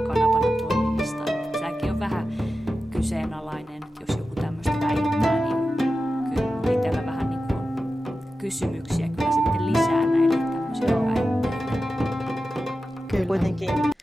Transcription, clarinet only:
4.65 D4
5.08 D4
5.22 E4
5.62 D4 E4
5.79 C4
6.21 B3
6.35 A3
6.64 B3
6.92 B3
7.03 C4
9.18 D4
9.26 E4
9.33 D4
9.42 E4
9.50 D4
9.74 E4
10.30 C4
10.72 B3
10.87 A3
11.15 B3
11.44 C4
12.57 C4
13.69 D4

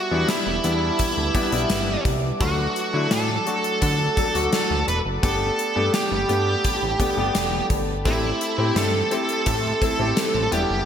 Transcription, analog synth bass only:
0.11 E2
0.47 E1
0.64 E2
1.17 D2
1.52 B1
1.70 G1
2.05 C2
2.41 D2
2.94 D3
3.11 A2
3.82 D3
4.35 D2
4.70 D2
4.88 E1
5.05 F#1
5.23 G1
5.76 G2
6.12 G1
6.29 G2
6.82 A1
7.17 G1
7.35 E1
7.70 G1
8.05 A1
8.58 A2
8.76 G2
9.47 A2
9.99 A1
10.34 A1
10.52 E1
10.70 F#1

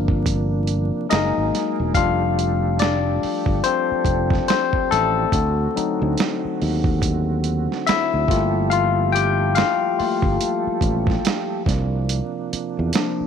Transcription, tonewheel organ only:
Already playing: C3 F3 A#3 D4
1.09 F#3 D#4 G#4 A#4
1.94 F3 D4 G4 A4
5.32 D3 C4 F#4
8.28 F3 G3 G4 A4
11.66 C3 A#3 D4

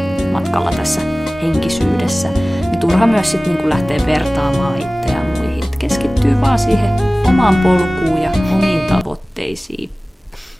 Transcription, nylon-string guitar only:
Already playing: D#3 A#3 C#4 F#4
0.17 A#3 C#4 F#4
0.72 D#3 A#3 C#4 F#4
1.54 A#3 C#4 F#4
1.80 D#3
2.34 A#3 C#4 F#4
2.89 D#3 F#3 C#4 F4
3.71 F#3 C#4 F4
3.99 A#2
4.53 F#3 C#4 F4
5.08 C#3 G#3 B3 F4
5.90 G#3 B3 F4
6.19 G#2
6.71 G#3 B3 F4
7.26 D#3 F#3 C#4 F4
7.54 F#3 C#4
8.34 A#2 F#3 C#4 F4
8.89 F#3 C#4 F4

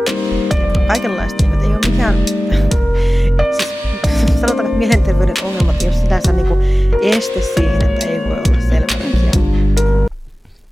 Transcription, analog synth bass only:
0.31 F1
0.51 F1
1.19 G1
1.39 G1
1.83 F1
2.07 F1
2.51 G1
2.72 F1
3.84 A1
4.04 A1
4.72 G1
4.92 G1
5.60 F1
5.80 D#1
6.25 F#1
7.37 G#1
7.57 G#1
8.25 A#1
8.45 A#1
8.89 A#1
9.13 A#1
9.33 G1

